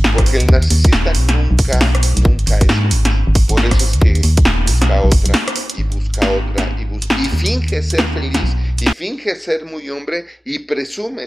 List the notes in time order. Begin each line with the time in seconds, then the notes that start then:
Already playing: G#1
0.04 snare
0.18 kick, cross-stick, closed hi-hat
0.26 open hi-hat
0.40 D#2, closed hi-hat
0.49 D#2, kick
0.62 closed hi-hat
0.70 D#2, open hi-hat
0.84 kick, closed hi-hat
0.92 D#1, snare
1.15 B1, open hi-hat
1.29 snare, closed hi-hat
1.51 B1
1.59 kick, open hi-hat
1.73 B1, closed hi-hat
1.81 snare, open hi-hat
1.95 cross-stick, closed hi-hat
2.03 open hi-hat
2.17 B1, closed hi-hat
2.25 G#1, kick
2.39 closed hi-hat
2.47 G#1, open hi-hat
2.61 kick, closed hi-hat
2.69 G#2, snare
2.91 G#1, open hi-hat
3.05 snare, closed hi-hat
3.27 G#1
3.35 kick, open hi-hat
3.49 G#1, closed hi-hat
3.57 snare
3.71 kick, cross-stick, closed hi-hat
3.79 open hi-hat
3.93 D#2, closed hi-hat
4.01 D#2, kick
4.15 closed hi-hat
4.23 D#2, open hi-hat
4.37 kick, closed hi-hat
4.45 D#1, snare
4.67 B1, open hi-hat
4.82 cross-stick, snare, closed hi-hat
5.04 B1
5.12 F#1, kick, open hi-hat
5.26 B1, closed hi-hat
5.34 snare, open hi-hat
5.48 cross-stick, closed hi-hat
5.56 open hi-hat
5.70 closed hi-hat
5.78 G#1
5.92 closed hi-hat
6.14 closed hi-hat
6.22 snare
6.58 snare, closed hi-hat
7.02 closed hi-hat
7.10 snare
7.24 closed hi-hat
7.32 D#2
7.46 closed hi-hat
7.68 closed hi-hat
7.90 closed hi-hat
7.98 snare
8.34 snare, closed hi-hat
8.42 B1
8.78 closed hi-hat
8.86 snare